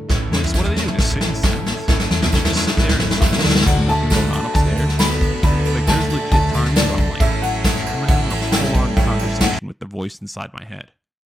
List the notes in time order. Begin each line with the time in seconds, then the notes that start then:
Already playing: A2
0.09 A1 A2 E3 A3 C#4 E4 A4 C#5 A5, kick, snare, floor tom
0.31 E2 E3 A3 C#4 E4, snare
0.43 A3 C#4 E4, floor tom
0.54 A2 E3 A3 C#4 E4 C#5, kick, snare, tambourine
0.65 A3 C#4 E4, floor tom
0.75 A3 C#4 E4 C#5, snare
0.88 A3 C#4 E4, mid tom
0.98 A1 A3 C#4 E4 C#5, kick, snare
1.10 A3 C#4 E4, floor tom
1.21 E3 A3 C#4 E4, snare
1.34 A3 C#4 E4
1.43 A2 E3 A3 C#4 E4 C#5, kick, snare, floor tom, mid tom, tambourine
1.66 E3 A3 C#4 E4, snare
1.88 A1 A2 E3 A3 C#4 E4 C#5, kick, snare, floor tom
2.00 snare
2.10 E2 E3 A3 C#4 E4, snare
2.21 A3 C#4 E4, snare, floor tom
2.32 A2 E3 A3 C#4 E4 C#5, kick, snare, tambourine
2.43 A3 C#4 E4, snare, floor tom
2.55 A3 C#4 E4 C#5, snare
2.66 A3 C#4 E4, snare
2.77 A1 A3 C#4 E4 B4, kick, snare
2.88 A3 C#4 E4, snare, floor tom
2.99 E3 A3 C#4 E4 E5, snare, mid tom
3.10 A3 C#4 E4, snare, mid tom
3.20 A2 E3 A3 C#4 E4 G4 E5 F#5, kick, snare, floor tom, mid tom, tambourine
3.33 snare
3.39 F#4 D5, snare
3.43 D2 D3 A3 D4 F#4 D5, snare
3.49 snare
3.55 snare
3.61 F#4 A4 A5, snare
3.65 D2 D3 F#3 A3 D4 F#4 A4 D5 F#5, kick, crash
3.88 D3 A3 D4 F#4 A5, ride
4.10 D3 F#3 A3 D4 F#4 A4 B4, kick, snare, ride, tambourine
4.32 D3 A3 D4 F#4, ride
4.44 A3 D4 F#4
4.54 D2 F#3 A3 D4 A4 D5 A5, kick, ride
4.65 A3 D4 F#4
4.76 D2 D3 A3 D4 F#4, ride
4.87 A3 D4 F#4, snare
4.99 D3 F#3 A3 B3 D4 F#4 A4 D5 B5, snare, ride, tambourine
5.10 snare
5.21 D3 A3 D4 F#4, kick, ride
5.32 A3 D4 F#4
5.42 D2 D3 F#3 A3 B3 D4 F#4 A4 D5 B5, kick, ride
5.64 D3 A3 D4 F#4, ride
5.87 D3 F#3 A3 D4 F#4 A4 D5 A5, kick, snare, ride, tambourine
5.99 snare
6.08 D3 A3 D4 F#4, ride
6.20 A3 D4 F#4
6.31 D2 F#3 A3 D4 A4 D5 A5, kick, ride
6.41 A3 D4 F#4
6.52 D2 D3 A3 D4 F#4, ride
6.64 A3 D4 F#4, snare
6.75 D3 F#3 A3 D4 F#4 A4 D5, snare, ride, tambourine
6.87 snare
6.98 D3 A3 D4 F#4, kick, ride
7.20 A1 A2 E3 A3 C#4 E4 C#5 E5, kick, ride
7.42 E3 F#3 A3 C#4 E4 F#5, ride
7.64 A2 E3 A3 C#4 E4 C#5 E5, kick, snare, ride, tambourine
7.76 snare
7.86 E3 A3 C#4 E4, ride
7.98 A3 C#4 E4
8.08 A1 F#3 A3 C#4 E4 C#5 E5 F#5, kick, ride
8.20 A3 C#4 E4
8.30 A1 E3 A3 C#4 E4, ride
8.41 A3 C#4 E4, snare
8.52 A2 E3 G3 A3 C#4 E4 C#5 E5 G5, snare, ride, tambourine
8.64 snare
8.75 E3 A3 C#4 E4, kick, ride
8.96 A1 A2 E3 G3 A3 C#4 E4 C#5 E5 G5, kick, ride
9.19 E3 A3 C#4 E4, ride
9.41 A2 E3 F#3 A3 C#4 E4 C#5 E5 F#5, kick, snare, ride, tambourine